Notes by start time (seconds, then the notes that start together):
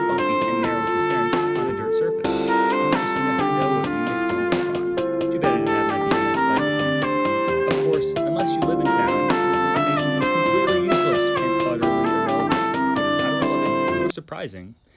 Already playing: G3 C4 F4 A4 A#4
0.08 G2
0.18 D4 C5, kick, closed hi-hat
0.41 D2 E4, kick, closed hi-hat
0.64 D2 A4, kick, closed hi-hat
0.87 F4, closed hi-hat
0.99 D3
1.10 closed hi-hat
1.33 D3 F4, snare, closed hi-hat
1.55 G4, snare, closed hi-hat
1.68 G2
1.78 A4
2.24 D2 G3 C4 E4 F4 A4, kick, closed hi-hat, crash, shaker
2.48 A#4, closed hi-hat, shaker
2.70 D4 C5, closed hi-hat
2.81 D3
2.93 F4 A4, snare, closed hi-hat, shaker
3.04 F2
3.15 F2 C4, kick, closed hi-hat, shaker
3.38 D3 D4 G4, kick, closed hi-hat
3.61 C4, kick, closed hi-hat
3.83 D2 D4 F4, kick, closed hi-hat, shaker
4.06 A1 E4, closed hi-hat, shaker
4.29 F2 F4, closed hi-hat
4.52 D3 F4, snare, closed hi-hat, shaker
4.75 D2, kick, closed hi-hat, shaker
4.97 E4 C5, kick, closed hi-hat
5.21 kick, closed hi-hat
5.43 D2 E3 A3 D4 E4 G4, kick, closed hi-hat, shaker
5.66 A4, closed hi-hat, shaker
5.89 D4 G4, closed hi-hat
6.01 D3
6.11 E4 A4, snare, closed hi-hat, shaker
6.23 E2
6.34 E2 C4 A#4, kick, closed hi-hat, shaker
6.56 D3 D4 D5, kick, closed hi-hat
6.79 C4, kick, closed hi-hat
7.02 D2 D4 C5, kick, closed hi-hat, shaker
7.25 G2 E4, closed hi-hat
7.47 E2 G4, closed hi-hat, shaker
7.70 D3 G4, snare, closed hi-hat, shaker
7.93 D2, closed hi-hat, shaker
8.16 E4 E5, kick, closed hi-hat
8.39 G5, kick, closed hi-hat
8.62 D2 D3 G3 C4 E4 F4, kick, closed hi-hat, shaker
8.85 A#4, snare, closed hi-hat, shaker
9.07 D4 C5, snare, closed hi-hat
9.19 D3
9.30 F4 A4, snare, closed hi-hat, shaker
9.42 F2
9.53 F2 C4, kick, closed hi-hat, shaker
9.76 D3 D4 E5, kick, closed hi-hat
9.97 C4 D5, kick, closed hi-hat
10.21 D2 D4 C5, kick, closed hi-hat, shaker
10.44 A1 E4, closed hi-hat, shaker
10.67 F2 F4 D5, closed hi-hat
10.89 D3 F4 E5, snare, closed hi-hat, shaker
11.13 D2 D5, kick, closed hi-hat
11.36 E4 C5, kick, closed hi-hat
11.60 kick, closed hi-hat
11.82 D2 D3 G3 C4 E4 G4, kick, closed hi-hat, shaker
12.05 A4, closed hi-hat, shaker
12.27 D4 G4, closed hi-hat
12.39 D3
12.49 E4 A4, snare, closed hi-hat, shaker
12.62 E2
12.73 E2 C4 A#4, kick, closed hi-hat, shaker
12.96 D3 D4 D5, kick, closed hi-hat
13.18 C4, kick, closed hi-hat
13.42 D2 D3 G3 C4 D4 E4 C5, kick, closed hi-hat, shaker
13.64 A1 E4, closed hi-hat
13.87 F2 F4, closed hi-hat